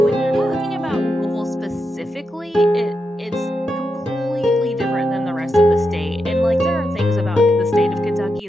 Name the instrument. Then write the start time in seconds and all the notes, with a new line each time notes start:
nylon-string guitar
Already playing: G#3 A#4 C#5
0.08 C3 E3
0.12 C4 G4 C5
0.33 F4 G#4
0.53 E4 G4
0.88 F3 G#3
0.93 C4 F4
2.54 F3 G#4
3.32 G#3 C4 C5
3.68 C#5
4.06 C3 C5
4.43 A#4
4.80 E3 C4 G4
5.54 F2 G#4
6.25 F3 C4 C5
6.60 C#5
6.98 G#2 C5
7.36 A#4
7.73 F3 C4 G#4